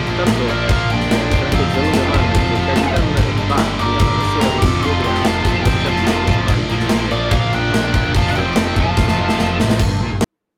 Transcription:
0.07 A#1 A#2 F3 A#3 D4, crash
0.26 A#1 A#2 F3 A#3 D4, snare, crash
0.47 A#1 A#2 F3 A#3 D4 D5, crash
0.67 A#1 A#2 F3 A#3 D4 F5, kick, crash
0.72 A#3
0.89 A#1 A#2 F3 A#3 D4 G5, crash
0.93 D4
1.01 snare
1.09 A#1 A#2 F3 A#3 D4, snare, crash
1.29 E1 A#2 F3 A#3 D4, kick, crash
1.50 F1 F2 C3 F3 A3 C4, kick, crash
1.55 C4 F5
1.71 F1 F2 C3 F3 A3 C4 F4 A5, crash
1.83 snare
1.92 F1 F2 C3 F3 A3 C4, snare, crash
2.07 E4 G5
2.13 F1 F2 C3 F3 A3 C4 A5, kick, crash
2.18 F4
2.34 F1 F2 C3 F3 A3 C4, kick, crash
2.55 F1 F2 C3 F3 A3 C4, crash
2.76 F1 F2 C3 F3 A3 C4, snare, crash
2.96 F1 F2 C3 F3 A3 C4, kick, crash
3.17 G1 G2 D3 G3 A#3 D4, kick, crash
3.37 G1 G2 D3 G3 A#3 D4, crash
3.49 snare
3.57 G1 G2 D3 G3 A#3 D4, snare, crash
3.79 G1 G2 D3 G3 A#3 D4 A#4 D6, crash
3.99 G1 G2 D3 G3 A#3 D4 A#4 D6, kick, crash
4.20 G1 G2 D3 G3 A#3 D4, crash
4.40 E1 G2 D3 G3 A#3 D4 G4 A#5, snare, crash
4.59 F1 F2 C3 D6, kick, crash
4.63 F3 A3 C4 A4
4.81 F1 F2 C3 F3 A3 C4 F4 C6, crash
5.03 F1 F2 C3 F3 A3 C4 G4 C6, crash
5.15 snare
5.21 F2 C3 F3 A3 C4 F4 A5, snare, crash
5.25 F1
5.44 F1 F2 C3 F3 A3 C4, kick, crash
5.62 F1 F2 C3 F3 A3 C4 G5, kick, crash
5.67 C4
5.85 F1 F2 C3 F3 A3 C4 F4 A5, crash
5.96 snare
6.05 F1 F2 C3 F3 A3 C4 A5, snare, crash
6.11 F4
6.26 A1 F2 C3 F3 A3 C4, kick, crash
6.46 A#1 A#2 F3 A#3 D4, kick, crash
6.68 A#1 A#2 F3 A#3 D4, crash
6.80 snare
6.88 A#1 A#2 F3 A#3 D4, snare, crash
7.08 A#1 A#2 F3 A#3 D4 D5, crash
7.30 A#1 A#2 F3 A#3 D4 F5, kick, crash
7.34 A#3
7.50 A#1 A#2 F3 A#3 D4 G5, crash
7.54 D4
7.71 A#1 A#2 F3 A#3 D4, snare, crash
7.92 E1 A#2 F3 A#3 D4, kick, crash
8.14 F1 F2 C3 F3 A3 C4 F4 A5, kick, crash
8.27 D4 F5
8.34 F1 F2 C3 F3 A3 C4 G5, crash
8.39 C4
8.54 F1 F2 C3 F3 A3 C4, snare, crash
8.76 F1 F2 C3 F3 A3 C4 F4 A5, kick, crash
8.96 F1 F2 C3 F3 A3 C4, kick, snare
9.08 snare
9.17 F1 F2 C3 F3 A3 C4
9.29 snare
9.38 F1 F2 C3 F3 A3 C4, snare
9.58 A1 F2 C3 F3 A3 C4, snare
9.70 snare
9.79 G1 G2, kick, crash
9.99 A#1 A#2
10.09 G1 G2
10.20 D#2 D#3, snare, crash

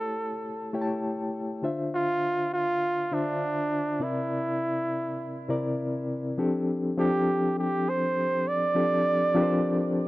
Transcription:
Already playing: A3 E4 G4 A4 C#5 A5
0.73 A3 E4 G4 C#5 G5
0.82 A5
1.62 D3 D4 F4 C5 E5
1.95 F4
2.54 F4
3.11 D3 D4 F4 C5 E5
4.00 C3 C4 E4 A#4 D5
5.48 C3 C4 E4 A#4 D5
6.38 F3 C4 D4 G4 A4
6.97 F3 C4 D4 G4 A4
7.59 G4
7.89 C5
8.48 D5
8.75 F3 C4 D4 G4 A4
9.34 F3 C4 D4 G4 A#4
9.43 C5

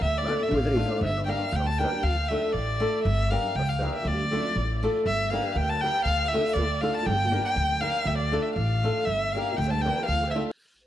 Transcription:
0.01 D2 E5
0.18 D5
0.27 A3 D4 F4 A4
0.43 E5
0.51 A1 F5
0.75 A3 D4 F4 A4
1.01 G1 E5
1.25 A#3 D4 G4 A#4 F5 G5
1.52 D2 G5
1.66 A5
1.78 A#3 D4 G4 A#4 G5
2.03 D2 F5
2.28 A3 D4 F4 A4 E5
2.52 A1 D5
2.80 A3 D4 F4 A4
3.04 G1 E5
3.30 A#3 D4 G4 A#4 F5
3.55 C#2 G5
3.69 F5
3.80 A#3 D4 G4 A#4
3.95 E5
4.05 D2 D5
4.31 A3 D4 F4 A4
4.56 A1
4.83 A3 D4 F4 A4
5.06 G1 E5
5.30 A#3 D4 G4 A#4 F5
5.55 D2 G5
5.69 A5
5.81 A#3 D4 G4 A#4 G5
6.05 D2 F5
6.28 E5
6.33 A3 D4 F4 A4
6.54 D2 D5
6.82 A3 D4 F4 A4 F5
6.96 A5
7.06 G1 G5
7.31 A#3 D4 G4 A#4
7.45 G5
7.56 D2
7.80 A#3 D4 G4 A#4 F5
8.05 D2 E5
8.18 D5
8.31 A3 D4 F4 A4
8.43 E5
8.54 A1 F5
8.83 A3 D4 F4 A4
9.05 G1 E5
9.32 A#3 D4 F5
9.37 G4 A#4
9.57 D2 G5
9.70 A5
9.81 A#3 D4 G5
9.86 G4 A#4
10.06 D2 F5
10.31 E5
10.35 A3 D4 F4 A4

